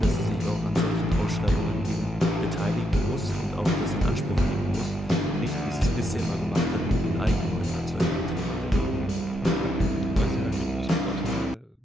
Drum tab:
HH |x-x-x-x-x-x-x-x-|x-x-x-x-x-x-x-x-|x-x-x-x-x-x-x-x-|x-x-x-x-x-x-x-x-|
SD |----o-------o-o-|----o-------o---|----o-------o-o-|----o-------ooo-|
BD |o-----o-o-------|o-----o-o-------|o-----o-o-------|o-----o-o-------|